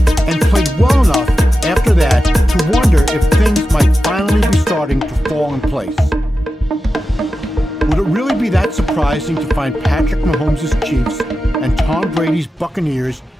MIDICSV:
0, 0, Header, 1, 7, 480
1, 0, Start_track
1, 0, Key_signature, -6, "minor"
1, 0, Tempo, 483871
1, 892, Time_signature, 4, 2, 24, 8
1, 12311, End_track
2, 0, Start_track
2, 0, Title_t, "Synth texture"
2, 0, Program_c, 0, 99
2, 0, Note_on_c, 0, 63, 89
2, 0, Note_on_c, 0, 75, 91
2, 891, Note_on_c, 0, 78, 92
2, 919, Note_off_c, 0, 75, 0
2, 4743, Note_off_c, 0, 63, 0
2, 4759, Note_off_c, 0, 78, 0
2, 12311, End_track
3, 0, Start_track
3, 0, Title_t, "Ambient pad"
3, 0, Program_c, 1, 92
3, 0, Note_on_c, 1, 63, 83
3, 0, Note_on_c, 1, 70, 77
3, 0, Note_on_c, 1, 82, 76
3, 4720, Note_off_c, 1, 63, 0
3, 4732, Note_off_c, 1, 70, 0
3, 4732, Note_on_c, 1, 63, 89
3, 4760, Note_off_c, 1, 82, 0
3, 5134, Note_on_c, 1, 70, 78
3, 5232, Note_on_c, 1, 77, 72
3, 12311, Note_off_c, 1, 63, 0
3, 12311, Note_off_c, 1, 70, 0
3, 12311, Note_off_c, 1, 77, 0
3, 12311, End_track
4, 0, Start_track
4, 0, Title_t, "Synth pluck"
4, 0, Program_c, 2, 84
4, 70, Note_on_c, 2, 63, 98
4, 98, Note_off_c, 2, 63, 0
4, 310, Note_on_c, 2, 63, 78
4, 330, Note_off_c, 2, 63, 0
4, 550, Note_on_c, 2, 63, 107
4, 592, Note_off_c, 2, 63, 0
4, 892, Note_on_c, 2, 70, 87
4, 929, Note_off_c, 2, 70, 0
4, 1132, Note_on_c, 2, 63, 101
4, 1169, Note_off_c, 2, 63, 0
4, 1372, Note_on_c, 2, 63, 84
4, 1394, Note_off_c, 2, 63, 0
4, 1612, Note_on_c, 2, 63, 102
4, 1668, Note_off_c, 2, 63, 0
4, 1989, Note_on_c, 2, 70, 76
4, 2017, Note_off_c, 2, 70, 0
4, 2229, Note_on_c, 2, 63, 99
4, 2257, Note_off_c, 2, 63, 0
4, 2469, Note_on_c, 2, 63, 81
4, 2489, Note_off_c, 2, 63, 0
4, 2709, Note_on_c, 2, 63, 100
4, 2751, Note_off_c, 2, 63, 0
4, 3052, Note_on_c, 2, 70, 80
4, 3089, Note_off_c, 2, 70, 0
4, 3292, Note_on_c, 2, 63, 102
4, 3329, Note_off_c, 2, 63, 0
4, 3532, Note_on_c, 2, 63, 78
4, 3554, Note_off_c, 2, 63, 0
4, 3772, Note_on_c, 2, 63, 96
4, 3828, Note_off_c, 2, 63, 0
4, 4012, Note_on_c, 2, 63, 105
4, 4068, Note_off_c, 2, 63, 0
4, 4252, Note_on_c, 2, 63, 108
4, 4308, Note_off_c, 2, 63, 0
4, 4389, Note_on_c, 2, 58, 78
4, 4417, Note_off_c, 2, 58, 0
4, 4492, Note_on_c, 2, 63, 107
4, 4514, Note_off_c, 2, 63, 0
4, 4629, Note_on_c, 2, 75, 97
4, 4671, Note_off_c, 2, 75, 0
4, 4732, Note_on_c, 2, 63, 78
4, 4754, Note_off_c, 2, 63, 0
4, 4972, Note_on_c, 2, 63, 94
4, 5028, Note_off_c, 2, 63, 0
4, 5349, Note_on_c, 2, 70, 73
4, 5377, Note_off_c, 2, 70, 0
4, 5590, Note_on_c, 2, 63, 96
4, 5617, Note_off_c, 2, 63, 0
4, 5829, Note_on_c, 2, 63, 70
4, 5849, Note_off_c, 2, 63, 0
4, 6069, Note_on_c, 2, 63, 98
4, 6111, Note_off_c, 2, 63, 0
4, 6412, Note_on_c, 2, 70, 72
4, 6449, Note_off_c, 2, 70, 0
4, 6652, Note_on_c, 2, 63, 97
4, 6689, Note_off_c, 2, 63, 0
4, 6892, Note_on_c, 2, 63, 69
4, 6914, Note_off_c, 2, 63, 0
4, 7132, Note_on_c, 2, 63, 98
4, 7188, Note_off_c, 2, 63, 0
4, 7510, Note_on_c, 2, 70, 75
4, 7537, Note_off_c, 2, 70, 0
4, 7750, Note_on_c, 2, 63, 91
4, 7778, Note_off_c, 2, 63, 0
4, 7991, Note_on_c, 2, 63, 76
4, 8011, Note_off_c, 2, 63, 0
4, 8230, Note_on_c, 2, 63, 103
4, 8272, Note_off_c, 2, 63, 0
4, 8573, Note_on_c, 2, 70, 81
4, 8610, Note_off_c, 2, 70, 0
4, 8813, Note_on_c, 2, 63, 95
4, 8850, Note_off_c, 2, 63, 0
4, 9053, Note_on_c, 2, 63, 83
4, 9075, Note_off_c, 2, 63, 0
4, 9292, Note_on_c, 2, 63, 94
4, 9348, Note_off_c, 2, 63, 0
4, 9670, Note_on_c, 2, 70, 70
4, 9698, Note_off_c, 2, 70, 0
4, 9910, Note_on_c, 2, 63, 100
4, 9938, Note_off_c, 2, 63, 0
4, 10150, Note_on_c, 2, 63, 76
4, 10170, Note_off_c, 2, 63, 0
4, 10390, Note_on_c, 2, 63, 93
4, 10431, Note_off_c, 2, 63, 0
4, 10732, Note_on_c, 2, 70, 72
4, 10770, Note_off_c, 2, 70, 0
4, 10972, Note_on_c, 2, 63, 100
4, 11009, Note_off_c, 2, 63, 0
4, 11212, Note_on_c, 2, 63, 72
4, 11234, Note_off_c, 2, 63, 0
4, 11452, Note_on_c, 2, 63, 97
4, 11508, Note_off_c, 2, 63, 0
4, 11932, Note_on_c, 2, 58, 84
4, 11954, Note_off_c, 2, 58, 0
4, 12172, Note_on_c, 2, 63, 97
4, 12209, Note_off_c, 2, 63, 0
4, 12311, End_track
5, 0, Start_track
5, 0, Title_t, "Sub bass"
5, 0, Program_c, 3, 38
5, 69, Note_on_c, 3, 27, 96
5, 133, Note_off_c, 3, 27, 0
5, 171, Note_on_c, 3, 29, 95
5, 257, Note_off_c, 3, 29, 0
5, 789, Note_on_c, 3, 37, 92
5, 853, Note_off_c, 3, 37, 0
5, 1029, Note_on_c, 3, 27, 94
5, 1093, Note_off_c, 3, 27, 0
5, 1269, Note_on_c, 3, 27, 110
5, 1333, Note_off_c, 3, 27, 0
5, 1749, Note_on_c, 3, 27, 105
5, 1813, Note_off_c, 3, 27, 0
5, 2092, Note_on_c, 3, 37, 105
5, 2177, Note_off_c, 3, 37, 0
5, 2230, Note_on_c, 3, 27, 98
5, 2470, Note_on_c, 3, 34, 100
5, 2484, Note_off_c, 3, 27, 0
5, 2533, Note_off_c, 3, 34, 0
5, 2710, Note_on_c, 3, 27, 84
5, 2773, Note_off_c, 3, 27, 0
5, 2950, Note_on_c, 3, 27, 95
5, 3013, Note_off_c, 3, 27, 0
5, 3189, Note_on_c, 3, 27, 116
5, 3253, Note_off_c, 3, 27, 0
5, 3669, Note_on_c, 3, 27, 97
5, 3733, Note_off_c, 3, 27, 0
5, 4492, Note_on_c, 3, 39, 102
5, 4577, Note_off_c, 3, 39, 0
5, 4869, Note_on_c, 3, 27, 84
5, 4933, Note_off_c, 3, 27, 0
5, 5110, Note_on_c, 3, 27, 102
5, 5173, Note_off_c, 3, 27, 0
5, 5590, Note_on_c, 3, 27, 93
5, 5653, Note_off_c, 3, 27, 0
5, 5932, Note_on_c, 3, 37, 97
5, 6017, Note_off_c, 3, 37, 0
5, 6069, Note_on_c, 3, 27, 92
5, 6309, Note_on_c, 3, 34, 90
5, 6324, Note_off_c, 3, 27, 0
5, 6373, Note_off_c, 3, 34, 0
5, 6549, Note_on_c, 3, 27, 79
5, 6613, Note_off_c, 3, 27, 0
5, 6790, Note_on_c, 3, 27, 86
5, 6853, Note_off_c, 3, 27, 0
5, 7029, Note_on_c, 3, 27, 100
5, 7093, Note_off_c, 3, 27, 0
5, 7509, Note_on_c, 3, 27, 93
5, 7573, Note_off_c, 3, 27, 0
5, 7749, Note_on_c, 3, 27, 85
5, 7813, Note_off_c, 3, 27, 0
5, 7852, Note_on_c, 3, 29, 91
5, 7937, Note_off_c, 3, 29, 0
5, 8469, Note_on_c, 3, 37, 87
5, 8533, Note_off_c, 3, 37, 0
5, 8710, Note_on_c, 3, 27, 88
5, 8773, Note_off_c, 3, 27, 0
5, 8950, Note_on_c, 3, 27, 97
5, 9013, Note_off_c, 3, 27, 0
5, 9430, Note_on_c, 3, 27, 99
5, 9493, Note_off_c, 3, 27, 0
5, 9773, Note_on_c, 3, 37, 100
5, 9857, Note_off_c, 3, 37, 0
5, 9910, Note_on_c, 3, 27, 85
5, 10150, Note_on_c, 3, 34, 86
5, 10165, Note_off_c, 3, 27, 0
5, 10213, Note_off_c, 3, 34, 0
5, 10390, Note_on_c, 3, 27, 83
5, 10453, Note_off_c, 3, 27, 0
5, 10630, Note_on_c, 3, 27, 94
5, 10693, Note_off_c, 3, 27, 0
5, 10870, Note_on_c, 3, 27, 97
5, 10933, Note_off_c, 3, 27, 0
5, 11350, Note_on_c, 3, 27, 98
5, 11413, Note_off_c, 3, 27, 0
5, 11590, Note_on_c, 3, 27, 87
5, 11653, Note_off_c, 3, 27, 0
5, 11692, Note_on_c, 3, 29, 90
5, 11777, Note_off_c, 3, 29, 0
5, 12311, End_track
6, 0, Start_track
6, 0, Title_t, "Percussion blips"
6, 172, Note_on_c, 9, 56, 86
6, 271, Note_off_c, 9, 56, 0
6, 549, Note_on_c, 9, 56, 91
6, 648, Note_off_c, 9, 56, 0
6, 1030, Note_on_c, 9, 63, 55
6, 1129, Note_off_c, 9, 63, 0
6, 1131, Note_on_c, 9, 56, 83
6, 1231, Note_off_c, 9, 56, 0
6, 1372, Note_on_c, 9, 63, 51
6, 1471, Note_off_c, 9, 63, 0
6, 2092, Note_on_c, 9, 56, 85
6, 2192, Note_off_c, 9, 56, 0
6, 2950, Note_on_c, 9, 63, 59
6, 3049, Note_off_c, 9, 63, 0
6, 3052, Note_on_c, 9, 56, 88
6, 3152, Note_off_c, 9, 56, 0
6, 3292, Note_on_c, 9, 63, 50
6, 3392, Note_off_c, 9, 63, 0
6, 3533, Note_on_c, 9, 63, 50
6, 3632, Note_off_c, 9, 63, 0
6, 4012, Note_on_c, 9, 56, 93
6, 4112, Note_off_c, 9, 56, 0
6, 4150, Note_on_c, 9, 63, 55
6, 4249, Note_off_c, 9, 63, 0
6, 4390, Note_on_c, 9, 56, 97
6, 4489, Note_off_c, 9, 56, 0
6, 4871, Note_on_c, 9, 63, 53
6, 4970, Note_off_c, 9, 63, 0
6, 4973, Note_on_c, 9, 56, 81
6, 5072, Note_off_c, 9, 56, 0
6, 5212, Note_on_c, 9, 63, 46
6, 5311, Note_off_c, 9, 63, 0
6, 5932, Note_on_c, 9, 56, 84
6, 6031, Note_off_c, 9, 56, 0
6, 6789, Note_on_c, 9, 63, 52
6, 6889, Note_off_c, 9, 63, 0
6, 6892, Note_on_c, 9, 56, 84
6, 6991, Note_off_c, 9, 56, 0
6, 7132, Note_on_c, 9, 63, 50
6, 7232, Note_off_c, 9, 63, 0
6, 7373, Note_on_c, 9, 63, 47
6, 7472, Note_off_c, 9, 63, 0
6, 7852, Note_on_c, 9, 56, 82
6, 7951, Note_off_c, 9, 56, 0
6, 8230, Note_on_c, 9, 56, 89
6, 8329, Note_off_c, 9, 56, 0
6, 8710, Note_on_c, 9, 63, 54
6, 8809, Note_off_c, 9, 63, 0
6, 8812, Note_on_c, 9, 56, 77
6, 8911, Note_off_c, 9, 56, 0
6, 9052, Note_on_c, 9, 63, 49
6, 9152, Note_off_c, 9, 63, 0
6, 9772, Note_on_c, 9, 56, 80
6, 9872, Note_off_c, 9, 56, 0
6, 10630, Note_on_c, 9, 63, 54
6, 10729, Note_off_c, 9, 63, 0
6, 10732, Note_on_c, 9, 56, 76
6, 10831, Note_off_c, 9, 56, 0
6, 10972, Note_on_c, 9, 63, 47
6, 11071, Note_off_c, 9, 63, 0
6, 11212, Note_on_c, 9, 63, 48
6, 11311, Note_off_c, 9, 63, 0
6, 11692, Note_on_c, 9, 56, 77
6, 11791, Note_off_c, 9, 56, 0
6, 11829, Note_on_c, 9, 63, 50
6, 11929, Note_off_c, 9, 63, 0
6, 12068, Note_on_c, 9, 56, 88
6, 12168, Note_off_c, 9, 56, 0
6, 12311, End_track
7, 0, Start_track
7, 0, Title_t, "Drums"
7, 69, Note_on_c, 9, 37, 82
7, 70, Note_on_c, 9, 69, 41
7, 169, Note_off_c, 9, 37, 0
7, 169, Note_off_c, 9, 69, 0
7, 172, Note_on_c, 9, 42, 90
7, 271, Note_off_c, 9, 42, 0
7, 412, Note_on_c, 9, 36, 107
7, 412, Note_on_c, 9, 37, 91
7, 412, Note_on_c, 9, 69, 66
7, 511, Note_off_c, 9, 36, 0
7, 511, Note_off_c, 9, 37, 0
7, 511, Note_off_c, 9, 69, 0
7, 550, Note_on_c, 9, 69, 44
7, 649, Note_off_c, 9, 69, 0
7, 652, Note_on_c, 9, 42, 93
7, 751, Note_off_c, 9, 42, 0
7, 892, Note_on_c, 9, 36, 114
7, 892, Note_on_c, 9, 37, 82
7, 892, Note_on_c, 9, 69, 69
7, 991, Note_off_c, 9, 36, 0
7, 991, Note_off_c, 9, 37, 0
7, 991, Note_off_c, 9, 69, 0
7, 1030, Note_on_c, 9, 69, 45
7, 1129, Note_off_c, 9, 69, 0
7, 1132, Note_on_c, 9, 42, 88
7, 1231, Note_off_c, 9, 42, 0
7, 1269, Note_on_c, 9, 37, 40
7, 1369, Note_off_c, 9, 37, 0
7, 1372, Note_on_c, 9, 36, 109
7, 1372, Note_on_c, 9, 37, 93
7, 1372, Note_on_c, 9, 69, 63
7, 1471, Note_off_c, 9, 36, 0
7, 1472, Note_off_c, 9, 37, 0
7, 1472, Note_off_c, 9, 69, 0
7, 1510, Note_on_c, 9, 69, 42
7, 1609, Note_off_c, 9, 69, 0
7, 1612, Note_on_c, 9, 42, 90
7, 1711, Note_off_c, 9, 42, 0
7, 1750, Note_on_c, 9, 37, 81
7, 1750, Note_on_c, 9, 69, 30
7, 1849, Note_off_c, 9, 37, 0
7, 1849, Note_off_c, 9, 69, 0
7, 1852, Note_on_c, 9, 36, 116
7, 1852, Note_on_c, 9, 69, 69
7, 1951, Note_off_c, 9, 36, 0
7, 1951, Note_off_c, 9, 69, 0
7, 1990, Note_on_c, 9, 69, 42
7, 2089, Note_off_c, 9, 69, 0
7, 2092, Note_on_c, 9, 37, 42
7, 2092, Note_on_c, 9, 42, 86
7, 2192, Note_off_c, 9, 37, 0
7, 2192, Note_off_c, 9, 42, 0
7, 2332, Note_on_c, 9, 36, 105
7, 2332, Note_on_c, 9, 37, 88
7, 2332, Note_on_c, 9, 69, 69
7, 2431, Note_off_c, 9, 36, 0
7, 2432, Note_off_c, 9, 37, 0
7, 2432, Note_off_c, 9, 69, 0
7, 2470, Note_on_c, 9, 69, 45
7, 2569, Note_off_c, 9, 69, 0
7, 2572, Note_on_c, 9, 42, 87
7, 2573, Note_on_c, 9, 37, 79
7, 2671, Note_off_c, 9, 42, 0
7, 2672, Note_off_c, 9, 37, 0
7, 2812, Note_on_c, 9, 36, 119
7, 2812, Note_on_c, 9, 69, 72
7, 2911, Note_off_c, 9, 36, 0
7, 2911, Note_off_c, 9, 69, 0
7, 2950, Note_on_c, 9, 37, 43
7, 2950, Note_on_c, 9, 69, 44
7, 3049, Note_off_c, 9, 37, 0
7, 3049, Note_off_c, 9, 69, 0
7, 3052, Note_on_c, 9, 42, 92
7, 3151, Note_off_c, 9, 42, 0
7, 3189, Note_on_c, 9, 69, 32
7, 3289, Note_off_c, 9, 69, 0
7, 3292, Note_on_c, 9, 36, 102
7, 3292, Note_on_c, 9, 37, 89
7, 3292, Note_on_c, 9, 69, 65
7, 3391, Note_off_c, 9, 36, 0
7, 3391, Note_off_c, 9, 37, 0
7, 3391, Note_off_c, 9, 69, 0
7, 3429, Note_on_c, 9, 69, 47
7, 3430, Note_on_c, 9, 37, 89
7, 3529, Note_off_c, 9, 69, 0
7, 3530, Note_off_c, 9, 37, 0
7, 3532, Note_on_c, 9, 42, 93
7, 3631, Note_off_c, 9, 42, 0
7, 3669, Note_on_c, 9, 69, 32
7, 3768, Note_off_c, 9, 69, 0
7, 3772, Note_on_c, 9, 36, 111
7, 3772, Note_on_c, 9, 69, 74
7, 3773, Note_on_c, 9, 37, 41
7, 3871, Note_off_c, 9, 36, 0
7, 3871, Note_off_c, 9, 69, 0
7, 3872, Note_off_c, 9, 37, 0
7, 3910, Note_on_c, 9, 69, 44
7, 4009, Note_off_c, 9, 69, 0
7, 4012, Note_on_c, 9, 37, 65
7, 4012, Note_on_c, 9, 42, 88
7, 4111, Note_off_c, 9, 37, 0
7, 4111, Note_off_c, 9, 42, 0
7, 4252, Note_on_c, 9, 36, 105
7, 4252, Note_on_c, 9, 37, 81
7, 4252, Note_on_c, 9, 69, 65
7, 4253, Note_off_c, 9, 37, 0
7, 4253, Note_on_c, 9, 37, 85
7, 4351, Note_off_c, 9, 36, 0
7, 4351, Note_off_c, 9, 69, 0
7, 4352, Note_off_c, 9, 37, 0
7, 4390, Note_on_c, 9, 37, 74
7, 4390, Note_on_c, 9, 69, 45
7, 4489, Note_off_c, 9, 37, 0
7, 4489, Note_off_c, 9, 69, 0
7, 4492, Note_on_c, 9, 42, 89
7, 4591, Note_off_c, 9, 42, 0
7, 4630, Note_on_c, 9, 37, 45
7, 4630, Note_on_c, 9, 69, 30
7, 4729, Note_off_c, 9, 37, 0
7, 4729, Note_off_c, 9, 69, 0
7, 4733, Note_on_c, 9, 37, 35
7, 4832, Note_off_c, 9, 37, 0
7, 4972, Note_on_c, 9, 42, 86
7, 5072, Note_off_c, 9, 42, 0
7, 5212, Note_on_c, 9, 37, 72
7, 5311, Note_off_c, 9, 37, 0
7, 5452, Note_on_c, 9, 42, 81
7, 5551, Note_off_c, 9, 42, 0
7, 5590, Note_on_c, 9, 37, 36
7, 5689, Note_off_c, 9, 37, 0
7, 5932, Note_on_c, 9, 42, 83
7, 6031, Note_off_c, 9, 42, 0
7, 6069, Note_on_c, 9, 37, 79
7, 6169, Note_off_c, 9, 37, 0
7, 6412, Note_on_c, 9, 37, 35
7, 6412, Note_on_c, 9, 42, 78
7, 6511, Note_off_c, 9, 37, 0
7, 6511, Note_off_c, 9, 42, 0
7, 6892, Note_on_c, 9, 37, 72
7, 6892, Note_on_c, 9, 42, 87
7, 6991, Note_off_c, 9, 37, 0
7, 6991, Note_off_c, 9, 42, 0
7, 7270, Note_on_c, 9, 37, 35
7, 7369, Note_off_c, 9, 37, 0
7, 7372, Note_on_c, 9, 42, 86
7, 7471, Note_off_c, 9, 42, 0
7, 7750, Note_on_c, 9, 37, 71
7, 7849, Note_off_c, 9, 37, 0
7, 7852, Note_on_c, 9, 42, 86
7, 7951, Note_off_c, 9, 42, 0
7, 8093, Note_on_c, 9, 37, 38
7, 8192, Note_off_c, 9, 37, 0
7, 8332, Note_on_c, 9, 42, 90
7, 8432, Note_off_c, 9, 42, 0
7, 8573, Note_on_c, 9, 37, 70
7, 8672, Note_off_c, 9, 37, 0
7, 8812, Note_on_c, 9, 42, 92
7, 8912, Note_off_c, 9, 42, 0
7, 8950, Note_on_c, 9, 37, 33
7, 9049, Note_off_c, 9, 37, 0
7, 9292, Note_on_c, 9, 42, 91
7, 9391, Note_off_c, 9, 42, 0
7, 9430, Note_on_c, 9, 37, 67
7, 9529, Note_off_c, 9, 37, 0
7, 9772, Note_on_c, 9, 37, 37
7, 9772, Note_on_c, 9, 42, 89
7, 9871, Note_off_c, 9, 42, 0
7, 9872, Note_off_c, 9, 37, 0
7, 10252, Note_on_c, 9, 37, 71
7, 10252, Note_on_c, 9, 42, 88
7, 10351, Note_off_c, 9, 37, 0
7, 10351, Note_off_c, 9, 42, 0
7, 10630, Note_on_c, 9, 37, 33
7, 10729, Note_off_c, 9, 37, 0
7, 10732, Note_on_c, 9, 42, 88
7, 10831, Note_off_c, 9, 42, 0
7, 11110, Note_on_c, 9, 37, 68
7, 11209, Note_off_c, 9, 37, 0
7, 11212, Note_on_c, 9, 42, 89
7, 11311, Note_off_c, 9, 42, 0
7, 11452, Note_on_c, 9, 37, 34
7, 11551, Note_off_c, 9, 37, 0
7, 11692, Note_on_c, 9, 42, 86
7, 11791, Note_off_c, 9, 42, 0
7, 11931, Note_on_c, 9, 37, 72
7, 12030, Note_off_c, 9, 37, 0
7, 12172, Note_on_c, 9, 42, 82
7, 12271, Note_off_c, 9, 42, 0
7, 12311, End_track
0, 0, End_of_file